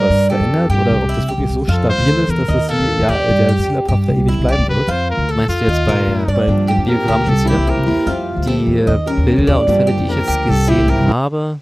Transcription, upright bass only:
0.10 G2
0.40 F2
0.69 G2
0.89 C2
1.18 C2
1.38 C2
1.48 C2
1.68 F2
1.98 D2
2.27 E2
2.48 D#2
2.79 D#2
2.99 D#2
3.09 D#2
3.28 G2
3.58 F2
3.88 G2
4.08 C2
4.38 C2
4.58 C2
4.68 C2
4.87 F2
5.17 D2
5.48 F2
5.67 D#2
5.87 A#2
6.07 A2
6.27 G2
6.47 G2
6.77 F2
7.08 D2
7.27 C2
7.57 C2
7.77 C2
7.87 E2
8.06 F2
8.36 D2
8.67 E2
8.87 D#2
9.17 D#2
9.38 D#2
9.47 D#2
9.67 G2
9.97 F2
10.28 D2
10.49 C2
10.78 C2
10.98 C2
11.08 E2

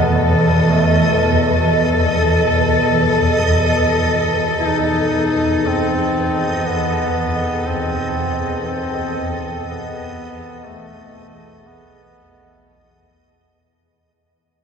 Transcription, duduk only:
Already playing: B3
0.66 A3
4.60 E4
4.67 D#4
5.67 C4
6.67 B3
7.67 C4
8.68 C4
9.68 B3
10.67 A3
11.68 B3

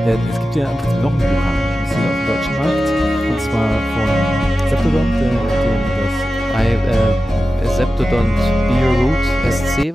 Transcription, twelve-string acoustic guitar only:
Already playing: A#2 A#3 C#4 F4
0.11 F3 A#3 C#4 F4
0.30 A#3 C#4 F4
0.65 A#3 C#4 F4
0.82 F3 A#3 C#4 F4
1.19 A#2 F3 A#3 C#4 F4
1.37 A#3 C#4 F4
1.54 F3 A#3 C#4 F4
1.90 C#3 F3 G#3 C#4 F4
2.07 G#3 C#4 F4
2.25 F3 G#3 C#4 F4
2.44 G#3 C#4 F4
2.62 C#3 F3 G#3 C#4 F4
2.98 F3 G#3 C#4 F4
3.15 G#3 C#4 F4
3.52 G#3 C#4 F4
3.70 F3 G#3 C#4 F4
4.06 C#3 F3 G#3 C#4 F4
4.41 F#3 A#3 C#4 F#4
4.77 F#2 C#3 F#3 A#3 C#4 F#4
4.95 F#3 A#3 C#4 F#4
5.12 F#3 A#3 C#4 F#4
5.31 F#3 A#3 C#4 F#4
5.48 F#2 C#3 F#3 A#3 C#4 F#4
5.85 F#3 A#3 C#4 F#4
6.03 F#3 A#3 C#4 F#4
6.38 F#3 A#3 C#4 F#4
6.57 F#3 A#3 C#4 F#4
6.91 F#2 C#3 F#3 A#3 C#4 F#4
7.10 F#3 A#3 C#4 F#4
7.27 F3 G#3 C#4 F4
7.64 F3 G#3 C#4 F4
7.82 G#3 C#4 F4
7.99 F3 G#3 C#4 F4
8.17 G#3 C#4 F4
8.36 F3 G#3 C#4 F4
8.72 F3 G#3 C#4 F4
8.90 G#3 C#4 F4
9.26 G#3 C#4 F4
9.44 F3 G#3 C#4 F4
9.79 F3

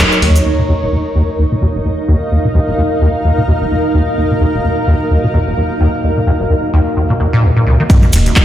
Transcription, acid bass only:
0.22 D#2
0.46 D#2
0.59 A#2
0.69 D#2
0.82 D#1
0.92 D#2
1.15 D#2
1.39 D#2
1.52 A#2
1.62 D#2
1.75 D#1
1.85 D#2
2.08 D#2
2.32 D#2
2.45 A#2
2.55 D#2
2.68 D#1
2.78 D#2
3.01 D#2
3.25 D#2
3.38 A#2
3.48 D#2
3.61 D#1
3.71 D#2
3.94 D#2
4.18 D#2
4.31 A#2
4.41 D#2
4.54 D#1
4.64 D#2
4.87 D#2
5.11 D#2
5.24 A#2
5.34 D#2
5.47 D#1
5.57 D#2
5.81 D#2
6.04 D#2
6.17 A#2
6.27 D#2
6.40 D#1
6.50 D#2
6.74 D#2
6.97 D#2
7.10 A#2
7.20 D#2
7.33 A#2
7.43 D#2
7.57 A#2
7.67 C#2
7.80 D#3
7.90 D#2
8.03 A#2
8.13 D#2
8.26 D#1
8.36 D#2

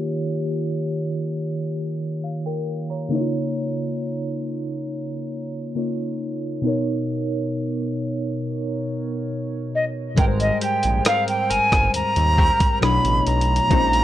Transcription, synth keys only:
Already playing: D#3 A#3 F4 G4 C#5
2.24 F5
2.46 A#4 G5
2.90 C#5 A#5
3.09 C#3 A#3 D#4
3.14 E4 C#5
3.20 F4
5.75 C#3 A#3 D#4 F4 C#5
6.62 B2 B3 D#4
6.67 A#4 C#5
10.15 G#2 G3 G#3
10.19 A#4 B4
10.28 C5
12.81 B2 F#3 A3 D4 E4 C#5
13.67 A#2 F3 G#3 C4
13.73 D#4 C5
13.78 C#4

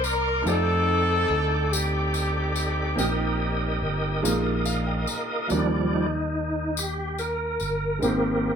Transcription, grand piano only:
Already playing: A#3 C4 D4 G4 C5
0.42 A3 D#4 F4
0.47 G4 D5
2.96 A#2 A#3 D#4 G4
4.22 A#2 G#3 A#3 D#4 F4 A#4
4.66 F5
4.87 G5
5.09 A#5
5.47 D#3 F#3 A#3 D4
5.52 G3 D#4 A#4
7.99 G#2 G#3 C4 D#4
8.04 G4 C5

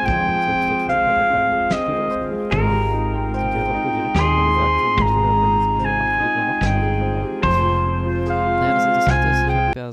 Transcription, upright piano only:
Already playing: C4 G#4 C5
0.07 F3
0.27 G#4
0.48 C4
0.68 G#4
0.89 C5
1.09 G#4
1.30 C4
1.52 G#4
1.71 C4
1.91 G#4
2.11 C5
2.31 G#4
2.51 G#3
2.70 G4
2.93 D#4
3.14 G5
3.34 C5
3.55 G#4
3.74 D#4
4.15 D#4
4.56 C5
4.96 G#3
5.17 G#4
5.37 D#4
5.79 C5
6.19 D#4
6.40 G5
6.61 D#4
6.82 G#4
7.02 C5
7.22 G4
7.41 F3
7.63 F4
7.84 C4
8.05 F4
8.26 G#4
8.45 F4
8.67 C4
8.87 F4
9.07 C4
9.27 F4
9.47 G#4
9.67 F4

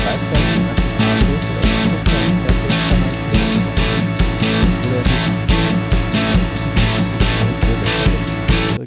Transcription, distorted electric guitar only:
0.35 A2 E3 A3
0.99 A2 E3 A3
1.65 A2 E3 A3
2.07 A2 E3 A3
2.70 A2 E3 A3
3.34 A2 E3 A3
3.77 A2 E3 A3
4.42 A2 E3 A3
5.06 A2 E3 A3
5.49 A2 E3 A3
6.14 A2 E3 A3
6.77 A2 E3 A3
7.21 A2 E3 A3
7.86 A2 E3 A3
8.50 A2 E3 A3

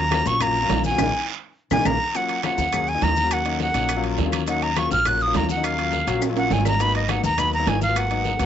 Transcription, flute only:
Already playing: A#5
0.27 C#6
0.42 A#5
0.86 G#5
1.72 G#5
1.86 A#5
2.16 F#5
2.45 F#5
2.89 G#5
3.03 A#5
3.33 F#5
3.62 F#5
4.49 F#5
4.63 A#5
4.78 C#6
4.92 F6
5.07 F#6
5.22 D#6
5.36 A#5
5.51 F#5
5.65 F5
6.38 F#5
6.53 G#5
6.67 A#5
6.82 B5
6.96 D#5
7.10 F#5
7.25 A#5
7.39 B5
7.54 A#5
7.68 G#5
7.82 F5
7.98 F#5

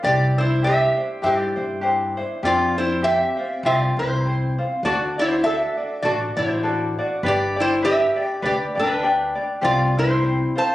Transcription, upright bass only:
0.04 C2
1.23 G2
1.57 G2
2.43 F2
3.63 C2
3.97 C2
4.83 D2
6.03 A1
6.37 A1
7.23 G1
8.42 D2
8.77 D2
9.63 C2

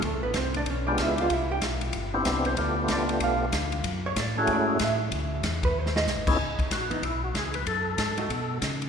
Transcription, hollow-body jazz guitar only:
0.04 A3 A4
0.23 B3 B4
0.37 C4 C5
0.57 D4 D5
0.70 C#4 C#5
0.87 D4 D5
1.02 E4 E5
1.21 F4 F5
1.33 E4 E5
1.51 G4 G5
2.46 C5
2.61 D5
2.93 D5
3.24 F5
4.06 C#5
4.20 D5
4.53 D5
4.84 E5
5.65 B4
5.79 C5
5.97 D#5
6.90 E3 B3 D#4
8.18 A3 D#4 F#4

